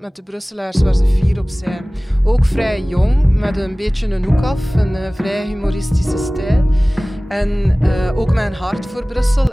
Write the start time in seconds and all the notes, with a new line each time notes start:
Already playing: C#3 C#4 D#4 F4 B4
0.75 F#1 F#3 C#4 F4, kick, closed hi-hat
0.80 G#4 A#4
1.21 kick, closed hi-hat
1.64 finger snap, snare, closed hi-hat
1.93 F1
2.09 F1, closed hi-hat
2.38 kick
2.51 F#3 C#4 F4, closed hi-hat
2.57 G#4 C#5
2.82 F#1
2.97 F#1, kick, closed hi-hat
3.24 kick
3.40 closed hi-hat
3.44 finger snap, snare
3.84 D1, open hi-hat
4.28 D#1 D#3 D#4 F5, kick, closed hi-hat
4.32 D#4 F#4 C#5
4.73 F#4, kick, closed hi-hat
5.17 F#4, finger snap, snare, closed hi-hat
5.47 D#1
5.61 D#1 D#4, closed hi-hat
5.92 kick
6.04 D#3 D#4 F4 F#4, closed hi-hat
6.10 F#4 A#4
6.35 F1 F#4
6.50 F1 D#4, kick, closed hi-hat
6.93 closed hi-hat
6.97 finger snap, snare
7.37 D1, open hi-hat
7.65 kick
7.80 D#1 D#3 D#4 F#4, kick, closed hi-hat
7.85 G#4 A#4 B4
8.26 C#5, kick, closed hi-hat
8.70 B4, finger snap, snare, closed hi-hat
9.00 F1
9.14 F1 B4, closed hi-hat